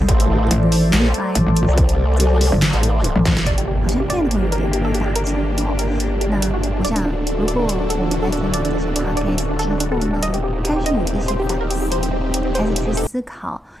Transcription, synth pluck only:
3.46 3.52 D5 medium
3.58 3.63 G4 medium
3.68 3.74 G4 medium
3.89 3.95 G4 medium
4.00 4.05 G4 medium
4.10 4.16 D5 medium
4.21 4.26 G4 medium
4.42 4.47 G4 medium
4.52 4.58 A#4 medium
4.63 4.69 G4 medium
4.73 4.79 G4 medium
4.85 4.90 A4 medium
4.95 5.00 G4 medium
5.06 5.11 G4 medium
5.16 5.21 A#4 medium
5.27 5.32 D4 medium
5.37 5.43 D4 medium
5.58 5.64 D4 medium
5.69 5.74 D4 medium
5.79 5.85 A#4 medium
5.90 5.95 D4 medium
6.11 6.16 D4 medium
6.21 6.27 G4 medium
6.32 6.38 D4 medium
6.42 6.48 D4 medium
6.54 6.59 F#4 medium
6.63 6.69 D4 medium
6.75 6.80 D4 medium
6.84 6.90 D5 medium
6.96 7.01 D4 medium
7.06 7.12 D4 medium
7.27 7.33 D4 medium
7.38 7.43 D4 medium
7.48 7.54 D5 medium
7.59 7.64 D4 medium
7.80 7.85 D4 medium
7.90 7.96 A4 medium
8.01 8.07 D4 medium
8.11 8.17 D4 medium
8.23 8.28 A4 medium
8.32 8.38 D4 medium
8.44 8.49 D4 medium
8.54 8.59 D5 medium
8.65 8.70 D4 medium
8.75 8.81 D4 medium
8.96 9.02 D4 medium
9.07 9.12 D4 medium
9.17 9.23 D5 medium
9.28 9.33 D4 medium
9.49 9.54 D4 medium
9.59 9.65 A4 medium
9.71 9.76 D4 medium
9.80 9.86 D4 medium
9.92 9.97 A4 medium
10.01 10.07 D4 medium
10.13 10.18 D4 medium
10.23 10.28 D#5 medium
10.34 10.39 G4 medium
10.44 10.50 G4 medium
10.65 10.71 G4 medium
10.76 10.81 G4 medium
10.86 10.92 D#5 medium
10.97 11.02 G4 medium
11.18 11.23 G4 medium
11.28 11.34 C5 medium
11.40 11.45 G4 medium
11.49 11.55 G4 medium
11.61 11.66 A#4 medium
11.71 11.76 G4 medium
11.82 11.87 G4 medium
11.92 11.98 C5 medium
12.03 12.08 C4 medium
12.13 12.19 C4 medium
12.34 12.40 C4 medium
12.45 12.50 C4 medium
12.55 12.61 C5 medium
12.66 12.71 C4 medium
12.87 12.93 C4 medium
12.97 13.03 A4 medium

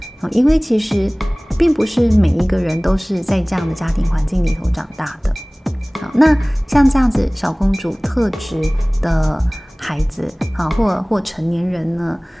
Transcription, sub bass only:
0.48 0.57 D#1 medium
1.21 1.32 D#1 medium
1.50 1.62 D#1 medium
2.09 2.31 D#2 medium
2.39 2.51 D#1 loud
2.86 2.95 D#1 medium
3.87 4.26 D#1 loud
4.34 4.53 D#1 medium
4.64 4.73 A#1 medium
5.23 5.32 D#1 medium
6.26 6.44 A#1 medium
6.42 6.61 D#1 loud
6.72 7.08 D#1 medium
7.15 7.26 D#1 loud
7.62 7.70 D#1 medium
8.63 9.01 D#1 medium
9.09 9.28 D#1 medium
9.39 9.48 A#1 medium
9.98 10.07 D#1 medium
10.71 10.83 D#1 medium

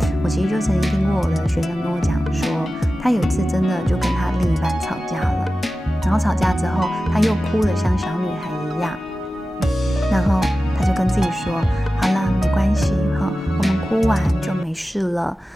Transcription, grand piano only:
0.00 1.19 E5 medium
4.02 4.61 B5 loud
4.64 5.24 G#5 loud
5.22 6.38 F#5 medium
6.42 6.77 F#5 loud
6.76 6.82 A#5 medium
6.82 9.18 B5 loud
9.62 9.98 C#5 loud
9.96 10.02 D5 medium
10.02 10.40 D#5 loud
10.42 10.51 G#5 loud
10.82 11.23 F#5 loud
11.22 12.05 G#5 loud
12.02 12.11 F#5 loud
12.42 12.77 D#5 medium
12.76 12.82 D5 medium
12.82 14.63 C#5 medium

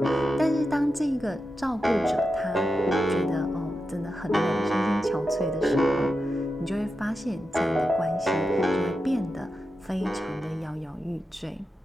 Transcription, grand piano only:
0.00 2.48 C#3 medium
0.00 2.49 C#4 medium
0.05 2.51 E4 medium
0.05 1.81 B4 medium
1.83 2.04 E5 medium
1.83 2.04 G#5 medium
2.04 2.18 D#5 medium
2.04 2.17 F#5 medium
2.18 2.53 C#5 medium
2.18 2.52 E5 medium
2.55 2.76 C#5 medium
2.78 3.11 G#4 medium
2.78 3.11 B4 medium
2.87 4.28 F#3 medium
2.87 4.30 C#4 medium
2.92 4.31 E4 medium
2.92 4.32 A4 medium
4.29 5.71 G#3 medium
4.29 5.72 D#4 medium
4.34 5.74 F#4 medium
4.34 4.70 B4 medium
5.04 5.25 G#4 medium
5.04 5.25 B4 medium
5.27 5.40 B4 medium
5.27 5.40 D#5 medium
5.41 5.61 C#5 medium
5.61 5.96 G#4 medium
5.61 5.77 B4 medium
5.71 8.20 C#3 medium
5.71 8.21 C#4 medium
5.76 8.22 E4 medium
5.76 7.52 B4 medium
7.54 7.76 E5 medium
7.54 7.75 G#5 medium
7.75 7.89 D#5 medium
7.75 7.89 F#5 medium
7.90 8.24 C#5 medium
7.90 8.24 E5 medium
8.26 8.47 C#5 medium
8.49 8.83 G#4 medium
8.49 8.82 B4 medium
8.58 10.00 F#3 medium
8.58 10.01 C#4 medium
8.63 10.02 E4 medium
8.63 10.04 A4 medium
10.01 11.40 G#3 medium
10.01 11.40 D#4 medium
10.06 11.40 F#4 medium
10.06 10.41 B4 medium
10.75 10.97 G#4 medium
10.75 10.96 B4 medium
10.99 11.12 B4 medium
10.99 11.11 D#5 medium
11.12 11.33 C#5 medium
11.33 11.40 G#4 medium
11.33 11.40 B4 medium

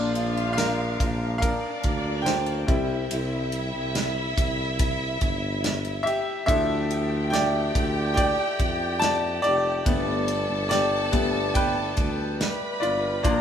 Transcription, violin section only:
0.00 1.37 F4 medium
0.00 1.37 F5 medium
1.42 2.66 D4 medium
1.42 2.66 D5 medium
2.67 6.44 E4 medium
2.67 6.44 E5 loud
6.48 9.82 G4 medium
6.48 9.82 G5 loud
9.85 12.35 A4 medium
9.85 12.35 A5 medium
12.40 13.23 B4 medium
12.40 13.23 B5 medium
13.22 13.40 A#4 medium
13.22 13.40 A#5 medium

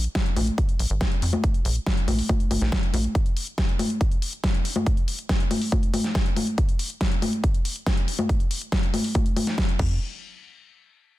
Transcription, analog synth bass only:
0.37 0.51 A#1 loud
0.79 0.87 A#1 medium
0.90 1.05 G#1 medium
1.22 1.37 F2 medium
1.65 1.79 A#1 loud
2.08 2.22 A#1 medium
2.51 2.58 G#1 medium
2.61 2.76 A#1 medium
2.94 3.08 A#1 loud
9.79 9.99 F2 loud

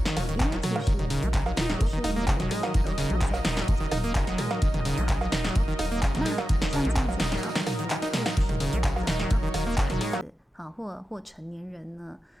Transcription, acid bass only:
0.05 0.18 D#3 loud
0.17 0.23 F#3 loud
0.29 0.35 D#3 medium
0.40 0.54 D#3 medium
0.52 0.58 F#3 loud
0.63 0.77 F#3 loud
0.76 0.82 C#3 medium
0.87 0.94 D#3 medium
0.99 1.05 D#3 medium
1.10 1.24 C#3 loud
1.23 1.29 A#3 medium
1.34 1.44 C#3 medium
1.46 1.52 F#3 medium
1.57 1.71 D#4 medium
1.69 1.82 F#3 loud
1.81 1.87 A#3 medium
1.93 1.99 D#3 loud
2.04 2.11 D#4 loud
2.16 2.25 A#3 loud
2.27 2.38 C#3 medium
2.40 2.52 F#3 medium
2.51 2.65 G#3 medium
2.63 2.72 F#3 loud
2.74 2.81 D#3 medium
2.87 2.93 D#3 medium
2.98 3.12 C#3 loud
3.10 3.16 A#3 medium
3.21 3.31 C#3 medium
3.33 3.40 F#3 medium
3.45 3.58 D#4 medium
3.57 3.70 F#3 loud
3.68 3.75 A#3 medium
3.80 3.87 D#3 loud
3.92 3.98 D#4 loud
4.04 4.13 A#3 loud
4.15 4.25 C#3 medium
4.27 4.40 F#3 medium
4.38 4.52 G#3 medium
4.51 4.60 F#3 loud
4.62 4.69 D#3 medium
4.74 4.80 D#3 medium
4.85 4.99 C#3 loud
4.98 5.04 A#3 medium
5.09 5.19 C#3 medium
5.21 5.27 F#3 medium
5.32 5.46 D#4 medium
5.44 5.57 F#3 loud
5.56 5.62 A#3 medium
5.68 5.74 D#3 loud
5.79 5.86 D#4 loud
5.91 6.01 A#3 loud
6.03 6.13 C#3 medium
6.15 6.27 F#3 medium
6.26 6.40 G#3 medium
6.38 6.47 F#3 loud
6.49 6.56 D#3 medium
6.62 6.68 D#3 medium
6.73 6.87 C#3 loud
6.85 6.91 A#3 medium
6.96 7.06 C#3 medium
7.09 7.15 F#3 medium
7.20 7.34 D#4 medium
7.32 7.45 F#3 loud
7.43 7.50 A#3 medium
7.55 7.62 D#3 loud
7.67 7.73 D#4 medium
7.79 7.85 D#3 medium
7.90 7.97 D#3 medium
8.02 8.08 D#4 loud
8.13 8.24 G#3 medium
8.26 8.35 D#4 medium
8.37 8.44 D#3 medium
8.49 8.55 D#3 medium
8.60 8.74 C#3 loud
8.73 8.79 A#3 medium
8.84 8.94 C#3 medium
8.96 9.02 F#3 medium
9.07 9.21 D#4 medium
9.19 9.32 F#3 loud
9.31 9.37 A#3 medium
9.43 9.49 D#3 loud
9.54 9.64 D#3 medium
9.66 9.76 A#3 loud
9.78 9.88 C#3 medium
9.90 10.02 F#3 medium
10.01 10.15 G#3 medium
10.13 10.21 F#3 loud

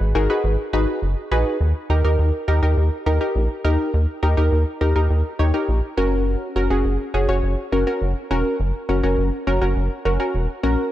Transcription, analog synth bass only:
0.01 0.13 G#1 loud
0.15 0.28 G#1 loud
0.44 0.57 G#1 loud
0.73 0.86 G#1 loud
1.02 1.15 F#1 loud
1.31 1.44 A#1 medium
1.60 1.73 D#2 loud
1.90 2.02 D#2 loud
2.04 2.17 D#2 medium
2.19 2.32 D#2 loud
2.48 2.61 D#2 loud
2.63 2.75 D#2 loud
2.77 2.90 D#2 loud
3.06 3.19 D#2 medium
3.35 3.48 A#1 loud
3.65 3.77 D#2 loud
3.94 4.06 D#2 loud
4.23 4.35 D#2 loud
4.37 4.50 D#2 loud
4.52 4.65 D#2 loud
4.81 4.94 D#2 loud
4.96 5.08 D#2 loud
5.10 5.23 D#2 loud
5.39 5.52 D#2 loud
5.68 5.81 A#1 loud
5.97 6.36 F#1 loud
6.56 6.68 F#1 loud
6.70 6.83 F#1 loud
6.85 6.98 F#1 loud
7.14 7.27 F#1 loud
7.29 7.41 F#1 loud
7.43 7.56 F#1 loud
7.72 7.85 F#1 medium
8.02 8.14 F#1 loud
8.31 8.43 E1 medium
8.60 8.72 F#1 loud
8.89 9.02 F#1 loud
9.03 9.16 F#1 loud
9.18 9.31 F#1 loud
9.47 9.60 F#1 loud
9.62 9.74 F#1 medium
9.76 9.89 F#1 loud
10.05 10.18 F#1 loud
10.35 10.47 E1 medium
10.64 10.76 A#1 medium

